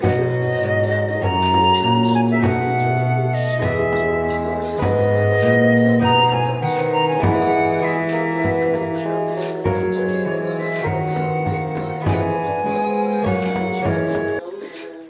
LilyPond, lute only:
<<
  \new Staff \with { instrumentName = "Lute" } { \time 4/4 \key fis \mixolydian \tempo 4 = 100 <b fis'>2 <cis' fis'>2 | <a dis' fis'>2 <gis b gis'>2 | <gis gis' b'>2 <b dis'>2 | <gis b e'>4 <gis b e'>2. |
<fis' ais'>2 <fis' ais'>2 | <b e' gis'>2 <ais cis' cis''>4 <ais cis' cis''>4 | }
  \new Staff \with { instrumentName = "Lute" } { \clef bass \time 4/4 \key fis \mixolydian b,4 gis,4 fis,4 ais,4 | b,2 e,2 | gis,4 ais,4 b,4 dis4 | e2.~ e8 r8 |
fis4 e4 dis2 | e4 gis4 fis4 e4 | }
>>